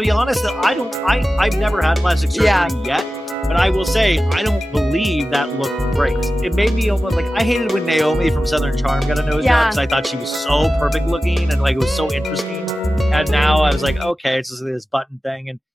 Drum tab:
HH |--x---x---x---x-|--x---x---x---x-|--x---x---x---x-|--x---x---x---x-|
SH |xxxxxxxxxxxxxxxx|xxxxxxxxxxxxxxxx|xxxxxxxxxxxxxxxx|xxxxxxxxxxxxxxxx|
CL |---x------x-----|---x-----------x|---x------x-----|---x-----------x|
SD |----o--------o--|----o--------o--|----o--------o--|----o--------o--|
BD |o-o-----o-------|o-o-----o-----o-|o-o-----o-------|o-o-----o-------|

HH |--x---x---x---x-|--x---x---x---x-|
SH |xxxxxxxxxxxxxxxx|xxxxxxxxxxxxxxxx|
CL |---x------x-----|---x-----------x|
SD |----o--------o--|----o--------o--|
BD |o-o-----o-------|o-o-----o-----o-|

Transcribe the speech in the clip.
be honest that I don't. I I've never had plastic surgery Yeah. yet, but I will say I don't believe that looked great. It made me almost like I hated when Naomie from Southern Charm got a nose job because I thought she was so perfect looking and like it was so interesting. And now I was like, okay, it's just this button thing and.